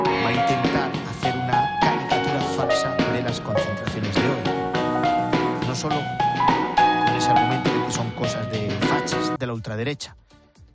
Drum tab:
CC |x---------------|----------------|----------------|----------------|
HH |--xxx-x-x-x-x-x-|x-x-x-x-x-x-x-x-|x-x-x-x-x-x-x-x-|x-xxx-x-x-x-x-x-|
SD |----o-------o--o|----o------oo---|----o------oo---|----o------oo---|
BD |o-o---o-o-o-----|o-----o-o-o---o-|o-o---o-o-o-----|o-o---o-o-----o-|